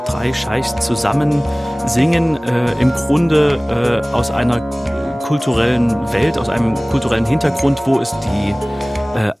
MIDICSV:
0, 0, Header, 1, 5, 480
1, 0, Start_track
1, 0, Tempo, 681818
1, 64, Time_signature, 4, 2, 24, 8
1, 6485, End_track
2, 0, Start_track
2, 0, Title_t, "Music box"
2, 0, Program_c, 0, 10
2, 1986, Note_on_c, 0, 73, 103
2, 2134, Note_off_c, 0, 73, 0
2, 2702, Note_on_c, 0, 68, 74
2, 2932, Note_off_c, 0, 68, 0
2, 3185, Note_on_c, 0, 73, 94
2, 3414, Note_off_c, 0, 73, 0
2, 3664, Note_on_c, 0, 73, 96
2, 3813, Note_off_c, 0, 73, 0
2, 4381, Note_on_c, 0, 68, 82
2, 4612, Note_off_c, 0, 68, 0
2, 4865, Note_on_c, 0, 73, 98
2, 5094, Note_off_c, 0, 73, 0
2, 5343, Note_on_c, 0, 73, 96
2, 5493, Note_off_c, 0, 73, 0
2, 6065, Note_on_c, 0, 68, 81
2, 6294, Note_off_c, 0, 68, 0
2, 6485, End_track
3, 0, Start_track
3, 0, Title_t, "Hammered dulcimer"
3, 0, Program_c, 1, 15
3, 0, Note_on_c, 1, 47, 72
3, 0, Note_on_c, 1, 56, 74
3, 63, Note_on_c, 1, 46, 78
3, 99, Note_off_c, 1, 47, 0
3, 99, Note_off_c, 1, 56, 0
3, 305, Note_on_c, 1, 54, 72
3, 429, Note_off_c, 1, 46, 0
3, 438, Note_on_c, 1, 46, 77
3, 543, Note_on_c, 1, 58, 77
3, 668, Note_off_c, 1, 46, 0
3, 676, Note_on_c, 1, 46, 75
3, 772, Note_off_c, 1, 46, 0
3, 780, Note_on_c, 1, 46, 82
3, 1014, Note_off_c, 1, 54, 0
3, 1022, Note_on_c, 1, 54, 82
3, 1151, Note_off_c, 1, 46, 0
3, 1160, Note_on_c, 1, 46, 73
3, 1260, Note_off_c, 1, 58, 0
3, 1263, Note_on_c, 1, 58, 73
3, 1387, Note_off_c, 1, 46, 0
3, 1396, Note_on_c, 1, 46, 75
3, 1493, Note_off_c, 1, 46, 0
3, 1502, Note_on_c, 1, 46, 79
3, 1732, Note_off_c, 1, 54, 0
3, 1741, Note_on_c, 1, 54, 75
3, 1869, Note_off_c, 1, 46, 0
3, 1877, Note_on_c, 1, 46, 75
3, 1983, Note_on_c, 1, 61, 88
3, 2019, Note_off_c, 1, 46, 0
3, 2019, Note_off_c, 1, 54, 0
3, 2118, Note_on_c, 1, 49, 71
3, 2213, Note_off_c, 1, 49, 0
3, 2222, Note_on_c, 1, 49, 75
3, 2357, Note_on_c, 1, 56, 74
3, 2588, Note_off_c, 1, 49, 0
3, 2596, Note_on_c, 1, 49, 75
3, 2701, Note_off_c, 1, 61, 0
3, 2704, Note_on_c, 1, 61, 78
3, 2830, Note_off_c, 1, 49, 0
3, 2838, Note_on_c, 1, 49, 69
3, 2934, Note_off_c, 1, 49, 0
3, 2943, Note_on_c, 1, 49, 86
3, 3069, Note_off_c, 1, 56, 0
3, 3077, Note_on_c, 1, 56, 76
3, 3309, Note_off_c, 1, 49, 0
3, 3317, Note_on_c, 1, 49, 78
3, 3419, Note_off_c, 1, 61, 0
3, 3421, Note_on_c, 1, 61, 76
3, 3546, Note_off_c, 1, 49, 0
3, 3554, Note_on_c, 1, 49, 73
3, 3654, Note_off_c, 1, 49, 0
3, 3662, Note_on_c, 1, 49, 78
3, 3789, Note_off_c, 1, 56, 0
3, 3797, Note_on_c, 1, 56, 80
3, 3939, Note_off_c, 1, 49, 0
3, 3939, Note_off_c, 1, 56, 0
3, 4036, Note_on_c, 1, 46, 76
3, 4138, Note_off_c, 1, 58, 0
3, 4141, Note_on_c, 1, 58, 74
3, 4268, Note_off_c, 1, 46, 0
3, 4276, Note_on_c, 1, 46, 77
3, 4371, Note_off_c, 1, 46, 0
3, 4380, Note_on_c, 1, 46, 81
3, 4515, Note_on_c, 1, 54, 77
3, 4748, Note_off_c, 1, 46, 0
3, 4756, Note_on_c, 1, 46, 79
3, 4860, Note_off_c, 1, 58, 0
3, 4862, Note_on_c, 1, 58, 85
3, 4989, Note_off_c, 1, 46, 0
3, 4997, Note_on_c, 1, 46, 76
3, 5094, Note_off_c, 1, 46, 0
3, 5103, Note_on_c, 1, 46, 74
3, 5227, Note_off_c, 1, 54, 0
3, 5236, Note_on_c, 1, 54, 78
3, 5468, Note_off_c, 1, 46, 0
3, 5477, Note_on_c, 1, 46, 80
3, 5579, Note_off_c, 1, 58, 0
3, 5582, Note_on_c, 1, 58, 79
3, 5709, Note_off_c, 1, 46, 0
3, 5717, Note_on_c, 1, 46, 74
3, 5821, Note_on_c, 1, 47, 80
3, 5859, Note_off_c, 1, 46, 0
3, 5859, Note_off_c, 1, 54, 0
3, 5864, Note_off_c, 1, 58, 0
3, 5955, Note_on_c, 1, 53, 71
3, 6141, Note_off_c, 1, 61, 0
3, 6189, Note_off_c, 1, 47, 0
3, 6197, Note_on_c, 1, 47, 75
3, 6219, Note_off_c, 1, 53, 0
3, 6301, Note_on_c, 1, 56, 86
3, 6426, Note_off_c, 1, 47, 0
3, 6434, Note_on_c, 1, 47, 81
3, 6485, Note_off_c, 1, 47, 0
3, 6485, Note_off_c, 1, 56, 0
3, 6485, End_track
4, 0, Start_track
4, 0, Title_t, "Fingered electric bass"
4, 0, Program_c, 2, 33
4, 60, Note_on_c, 2, 37, 97
4, 720, Note_off_c, 2, 37, 0
4, 781, Note_on_c, 2, 37, 91
4, 1390, Note_off_c, 2, 37, 0
4, 1395, Note_on_c, 2, 41, 98
4, 1463, Note_off_c, 2, 41, 0
4, 1874, Note_on_c, 2, 32, 95
4, 1943, Note_off_c, 2, 32, 0
4, 1981, Note_on_c, 2, 37, 90
4, 2640, Note_off_c, 2, 37, 0
4, 2701, Note_on_c, 2, 37, 89
4, 3600, Note_off_c, 2, 37, 0
4, 3900, Note_on_c, 2, 37, 92
4, 4560, Note_off_c, 2, 37, 0
4, 4620, Note_on_c, 2, 37, 92
4, 5230, Note_off_c, 2, 37, 0
4, 5234, Note_on_c, 2, 41, 101
4, 5303, Note_off_c, 2, 41, 0
4, 5717, Note_on_c, 2, 32, 91
4, 5785, Note_off_c, 2, 32, 0
4, 5823, Note_on_c, 2, 37, 101
4, 6482, Note_off_c, 2, 37, 0
4, 6485, End_track
5, 0, Start_track
5, 0, Title_t, "Drums"
5, 26, Note_on_c, 9, 46, 33
5, 61, Note_on_c, 9, 36, 102
5, 69, Note_off_c, 9, 46, 0
5, 69, Note_on_c, 9, 46, 61
5, 70, Note_on_c, 9, 69, 49
5, 105, Note_off_c, 9, 46, 0
5, 105, Note_on_c, 9, 46, 50
5, 131, Note_off_c, 9, 36, 0
5, 141, Note_off_c, 9, 69, 0
5, 175, Note_off_c, 9, 46, 0
5, 307, Note_on_c, 9, 69, 75
5, 377, Note_off_c, 9, 69, 0
5, 443, Note_on_c, 9, 46, 56
5, 446, Note_on_c, 9, 69, 55
5, 513, Note_off_c, 9, 46, 0
5, 516, Note_off_c, 9, 69, 0
5, 541, Note_on_c, 9, 36, 98
5, 543, Note_on_c, 9, 46, 66
5, 546, Note_on_c, 9, 69, 48
5, 547, Note_on_c, 9, 26, 91
5, 612, Note_off_c, 9, 36, 0
5, 614, Note_off_c, 9, 46, 0
5, 616, Note_off_c, 9, 69, 0
5, 617, Note_off_c, 9, 26, 0
5, 680, Note_on_c, 9, 46, 45
5, 750, Note_off_c, 9, 46, 0
5, 792, Note_on_c, 9, 69, 75
5, 862, Note_off_c, 9, 69, 0
5, 921, Note_on_c, 9, 46, 61
5, 928, Note_on_c, 9, 69, 61
5, 992, Note_off_c, 9, 46, 0
5, 999, Note_off_c, 9, 69, 0
5, 1020, Note_on_c, 9, 36, 100
5, 1022, Note_on_c, 9, 46, 64
5, 1027, Note_on_c, 9, 69, 53
5, 1090, Note_off_c, 9, 36, 0
5, 1092, Note_off_c, 9, 46, 0
5, 1097, Note_off_c, 9, 69, 0
5, 1156, Note_on_c, 9, 46, 44
5, 1226, Note_off_c, 9, 46, 0
5, 1262, Note_on_c, 9, 69, 86
5, 1332, Note_off_c, 9, 69, 0
5, 1392, Note_on_c, 9, 46, 59
5, 1399, Note_on_c, 9, 26, 26
5, 1462, Note_off_c, 9, 46, 0
5, 1469, Note_off_c, 9, 26, 0
5, 1501, Note_on_c, 9, 26, 100
5, 1503, Note_on_c, 9, 36, 102
5, 1506, Note_on_c, 9, 69, 58
5, 1508, Note_on_c, 9, 46, 65
5, 1572, Note_off_c, 9, 26, 0
5, 1574, Note_off_c, 9, 36, 0
5, 1576, Note_off_c, 9, 69, 0
5, 1578, Note_off_c, 9, 46, 0
5, 1738, Note_on_c, 9, 69, 94
5, 1808, Note_off_c, 9, 69, 0
5, 1880, Note_on_c, 9, 46, 58
5, 1880, Note_on_c, 9, 69, 54
5, 1950, Note_off_c, 9, 46, 0
5, 1951, Note_off_c, 9, 69, 0
5, 1981, Note_on_c, 9, 36, 99
5, 1984, Note_on_c, 9, 69, 44
5, 1988, Note_on_c, 9, 46, 63
5, 2052, Note_off_c, 9, 36, 0
5, 2055, Note_off_c, 9, 69, 0
5, 2058, Note_off_c, 9, 46, 0
5, 2228, Note_on_c, 9, 69, 87
5, 2299, Note_off_c, 9, 69, 0
5, 2355, Note_on_c, 9, 69, 53
5, 2359, Note_on_c, 9, 46, 60
5, 2426, Note_off_c, 9, 69, 0
5, 2430, Note_off_c, 9, 46, 0
5, 2457, Note_on_c, 9, 36, 96
5, 2463, Note_on_c, 9, 46, 57
5, 2463, Note_on_c, 9, 69, 40
5, 2465, Note_on_c, 9, 26, 89
5, 2527, Note_off_c, 9, 36, 0
5, 2533, Note_off_c, 9, 46, 0
5, 2533, Note_off_c, 9, 69, 0
5, 2535, Note_off_c, 9, 26, 0
5, 2708, Note_on_c, 9, 69, 87
5, 2778, Note_off_c, 9, 69, 0
5, 2839, Note_on_c, 9, 69, 67
5, 2843, Note_on_c, 9, 46, 65
5, 2909, Note_off_c, 9, 69, 0
5, 2914, Note_off_c, 9, 46, 0
5, 2946, Note_on_c, 9, 36, 96
5, 2948, Note_on_c, 9, 46, 65
5, 2948, Note_on_c, 9, 69, 51
5, 3016, Note_off_c, 9, 36, 0
5, 3018, Note_off_c, 9, 46, 0
5, 3018, Note_off_c, 9, 69, 0
5, 3185, Note_on_c, 9, 69, 78
5, 3255, Note_off_c, 9, 69, 0
5, 3321, Note_on_c, 9, 69, 58
5, 3323, Note_on_c, 9, 46, 63
5, 3391, Note_off_c, 9, 69, 0
5, 3393, Note_off_c, 9, 46, 0
5, 3419, Note_on_c, 9, 36, 89
5, 3424, Note_on_c, 9, 69, 52
5, 3429, Note_on_c, 9, 26, 92
5, 3490, Note_off_c, 9, 36, 0
5, 3495, Note_off_c, 9, 69, 0
5, 3500, Note_off_c, 9, 26, 0
5, 3665, Note_on_c, 9, 69, 87
5, 3735, Note_off_c, 9, 69, 0
5, 3800, Note_on_c, 9, 69, 61
5, 3804, Note_on_c, 9, 46, 54
5, 3870, Note_off_c, 9, 69, 0
5, 3874, Note_off_c, 9, 46, 0
5, 3901, Note_on_c, 9, 36, 88
5, 3906, Note_on_c, 9, 46, 72
5, 3909, Note_on_c, 9, 69, 54
5, 3971, Note_off_c, 9, 36, 0
5, 3977, Note_off_c, 9, 46, 0
5, 3980, Note_off_c, 9, 69, 0
5, 4150, Note_on_c, 9, 69, 86
5, 4220, Note_off_c, 9, 69, 0
5, 4275, Note_on_c, 9, 69, 54
5, 4283, Note_on_c, 9, 46, 51
5, 4346, Note_off_c, 9, 69, 0
5, 4353, Note_off_c, 9, 46, 0
5, 4378, Note_on_c, 9, 36, 89
5, 4385, Note_on_c, 9, 26, 81
5, 4388, Note_on_c, 9, 46, 63
5, 4388, Note_on_c, 9, 69, 47
5, 4448, Note_off_c, 9, 36, 0
5, 4455, Note_off_c, 9, 26, 0
5, 4458, Note_off_c, 9, 46, 0
5, 4459, Note_off_c, 9, 69, 0
5, 4626, Note_on_c, 9, 69, 83
5, 4696, Note_off_c, 9, 69, 0
5, 4758, Note_on_c, 9, 46, 70
5, 4758, Note_on_c, 9, 69, 62
5, 4828, Note_off_c, 9, 46, 0
5, 4829, Note_off_c, 9, 69, 0
5, 4864, Note_on_c, 9, 69, 53
5, 4865, Note_on_c, 9, 36, 94
5, 4865, Note_on_c, 9, 46, 72
5, 4935, Note_off_c, 9, 36, 0
5, 4935, Note_off_c, 9, 46, 0
5, 4935, Note_off_c, 9, 69, 0
5, 5109, Note_on_c, 9, 69, 80
5, 5179, Note_off_c, 9, 69, 0
5, 5238, Note_on_c, 9, 46, 65
5, 5309, Note_off_c, 9, 46, 0
5, 5340, Note_on_c, 9, 69, 46
5, 5344, Note_on_c, 9, 26, 100
5, 5344, Note_on_c, 9, 36, 98
5, 5345, Note_on_c, 9, 46, 66
5, 5410, Note_off_c, 9, 69, 0
5, 5415, Note_off_c, 9, 26, 0
5, 5415, Note_off_c, 9, 36, 0
5, 5416, Note_off_c, 9, 46, 0
5, 5588, Note_on_c, 9, 69, 78
5, 5659, Note_off_c, 9, 69, 0
5, 5716, Note_on_c, 9, 46, 51
5, 5723, Note_on_c, 9, 69, 49
5, 5787, Note_off_c, 9, 46, 0
5, 5793, Note_off_c, 9, 69, 0
5, 5824, Note_on_c, 9, 36, 94
5, 5827, Note_on_c, 9, 46, 75
5, 5827, Note_on_c, 9, 69, 46
5, 5894, Note_off_c, 9, 36, 0
5, 5897, Note_off_c, 9, 46, 0
5, 5897, Note_off_c, 9, 69, 0
5, 6065, Note_on_c, 9, 69, 72
5, 6135, Note_off_c, 9, 69, 0
5, 6198, Note_on_c, 9, 46, 64
5, 6202, Note_on_c, 9, 26, 31
5, 6206, Note_on_c, 9, 69, 52
5, 6269, Note_off_c, 9, 46, 0
5, 6272, Note_off_c, 9, 26, 0
5, 6276, Note_off_c, 9, 69, 0
5, 6303, Note_on_c, 9, 69, 48
5, 6304, Note_on_c, 9, 26, 96
5, 6304, Note_on_c, 9, 46, 68
5, 6305, Note_on_c, 9, 36, 92
5, 6374, Note_off_c, 9, 69, 0
5, 6375, Note_off_c, 9, 26, 0
5, 6375, Note_off_c, 9, 46, 0
5, 6376, Note_off_c, 9, 36, 0
5, 6485, End_track
0, 0, End_of_file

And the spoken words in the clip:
drei Scheichs zusammen singen, äh, im Grunde äh, aus einer kulturellen Welt, aus einem kulturellen Hintergrund, wo es die äh,